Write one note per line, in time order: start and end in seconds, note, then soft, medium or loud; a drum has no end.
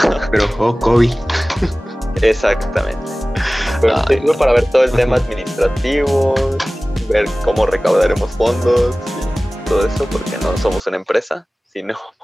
0.00 5.12 A#3 medium
0.06 0.18 D#1 loud
0.06 10.80 D#3 medium
0.06 5.12 G3 medium
0.06 0.66 A#3 medium
0.06 5.12 C#4 medium
0.06 0.67 D#4 medium
0.06 5.12 G4 medium
0.06 0.67 G4 medium
0.06 0.67 C#5 loud
0.21 0.33 D1 medium
0.36 0.59 D#1 loud
0.36 kick loud
0.36 snare medium
0.51 closed hi-hat soft
0.81 0.93 D#1 loud
0.81 1.76 A#3 medium
0.81 1.76 D#4 medium
0.81 1.76 G4 medium
0.81 1.77 C#5 medium
0.81 closed hi-hat medium
0.96 kick loud
0.96 snare medium
1.11 1.23 D#1 medium
1.11 closed hi-hat medium
1.26 1.49 D#2 loud
1.41 closed hi-hat medium
1.56 1.79 D#2 loud
1.56 kick loud
1.56 snare medium
1.72 closed hi-hat soft
2.01 2.13 D#1 medium
2.01 closed hi-hat medium
2.17 2.39 F1 medium
2.17 kick loud
2.17 snare medium
2.32 closed hi-hat medium
2.46 2.69 D1 medium
2.46 2.70 A#3 medium
2.46 2.70 D#4 medium
2.46 2.70 G4 medium
2.46 2.70 C#5 medium
2.61 closed hi-hat medium
2.76 2.99 D#1 loud
2.76 3.48 A#3 medium
2.76 3.48 D#4 medium
2.76 3.48 G4 medium
2.76 3.48 C#5 loud
2.76 kick loud
2.76 snare medium
2.92 closed hi-hat soft
3.07 open hi-hat medium
3.21 3.33 D#1 medium
3.21 closed hi-hat medium
3.37 kick loud
3.37 snare medium
3.51 3.68 D#1 medium
3.51 closed hi-hat medium
3.67 3.89 D#2 loud
3.67 3.78 A#3 medium
3.67 3.79 D#4 medium
3.67 3.79 G4 medium
3.67 3.79 C#5 medium
3.67 open hi-hat medium
3.82 4.77 A#3 medium
3.82 4.77 D#4 medium
3.82 4.77 G4 medium
3.82 4.77 C#5 medium
3.82 closed hi-hat medium
3.97 4.19 D#2 loud
3.97 kick loud
3.97 snare medium
4.12 closed hi-hat soft
4.27 open hi-hat medium
4.41 4.53 D#1 medium
4.41 closed hi-hat medium
4.57 4.68 D#2 medium
4.57 4.84 G5 medium
4.57 kick loud
4.57 snare medium
4.72 closed hi-hat medium
4.86 4.98 D#1 medium
4.86 5.14 D#5 medium
4.86 open hi-hat medium
5.01 5.13 E1 medium
5.01 closed hi-hat medium
5.16 5.39 F1 loud
5.16 5.52 G#3 medium
5.16 5.52 D#4 medium
5.16 5.52 F4 medium
5.16 5.52 C5 medium
5.16 kick loud
5.16 snare medium
5.16 riser medium
5.32 closed hi-hat soft
5.47 snare medium
5.47 open hi-hat medium
5.61 5.73 F1 medium
5.61 6.57 G#3 medium
5.61 6.57 D#4 medium
5.61 6.57 F4 medium
5.61 6.57 C5 medium
5.61 closed hi-hat medium
5.77 kick loud
5.77 snare medium
5.92 6.03 F1 loud
5.92 closed hi-hat medium
6.07 6.29 F2 loud
6.07 snare medium
6.07 open hi-hat medium
6.21 closed hi-hat medium
6.36 6.59 F2 loud
6.36 kick loud
6.36 snare medium
6.52 closed hi-hat soft
6.66 snare medium
6.66 open hi-hat medium
6.81 6.98 F1 medium
6.81 closed hi-hat medium
6.96 7.19 G#1 medium
6.96 kick loud
6.96 snare medium
7.11 closed hi-hat medium
7.26 7.49 E1 medium
7.26 7.50 G#3 medium
7.26 7.50 D#4 medium
7.26 7.50 F4 medium
7.26 7.50 C5 medium
7.26 snare medium
7.26 open hi-hat medium
7.41 closed hi-hat medium
7.56 7.79 F1 loud
7.56 8.28 G#3 medium
7.56 8.28 D#4 medium
7.56 8.28 F4 medium
7.56 8.28 C5 loud
7.56 kick loud
7.56 snare medium
7.56 shaker medium
7.71 closed hi-hat medium
7.71 shaker medium
7.86 snare loud
7.86 open hi-hat medium
7.86 shaker medium
8.01 8.13 F1 medium
8.01 closed hi-hat medium
8.01 shaker medium
8.16 kick loud
8.16 snare medium
8.16 shaker medium
8.32 8.43 F1 loud
8.32 closed hi-hat medium
8.32 shaker medium
8.47 8.69 F2 loud
8.47 8.58 G#3 medium
8.47 8.58 D#4 medium
8.47 8.59 F4 medium
8.47 8.59 C5 medium
8.47 snare medium
8.47 open hi-hat medium
8.47 shaker medium
8.61 9.56 G#3 medium
8.61 9.57 D#4 medium
8.61 9.57 F4 medium
8.61 9.57 C5 medium
8.61 closed hi-hat medium
8.61 shaker medium
8.76 8.99 F2 loud
8.76 kick loud
8.76 snare medium
8.76 shaker medium
8.92 closed hi-hat medium
8.92 shaker medium
9.06 9.34 A#5 medium
9.06 snare loud
9.06 open hi-hat medium
9.06 shaker soft
9.21 9.33 F1 loud
9.21 closed hi-hat medium
9.21 shaker medium
9.36 9.48 F2 loud
9.36 9.50 G#5 medium
9.36 kick loud
9.36 snare medium
9.36 shaker medium
9.51 9.65 F5 medium
9.51 closed hi-hat medium
9.51 shaker medium
9.66 9.78 G#1 loud
9.66 10.26 G#3 medium
9.66 10.80 D#4 medium
9.66 10.27 D#4 medium
9.66 10.27 G4 medium
9.66 10.27 C5 loud
9.66 9.95 D#5 medium
9.66 snare medium
9.66 open hi-hat medium
9.66 shaker soft
9.81 9.93 G1 medium
9.81 closed hi-hat medium
9.81 shaker medium
9.96 10.19 G#1 loud
9.96 kick loud
9.96 snare loud
9.96 shaker medium
10.11 snare loud
10.11 closed hi-hat medium
10.11 shaker medium
10.26 snare loud
10.26 open hi-hat medium
10.26 shaker medium
10.41 10.53 G#1 loud
10.41 10.80 G#3 medium
10.41 10.80 D#4 medium
10.41 10.80 G4 medium
10.41 10.80 C5 loud
10.41 snare loud
10.41 closed hi-hat medium
10.41 shaker medium
10.56 kick loud
10.56 snare loud
10.56 shaker medium
10.72 10.80 G#1 loud
10.72 snare loud
10.72 closed hi-hat medium
10.72 shaker medium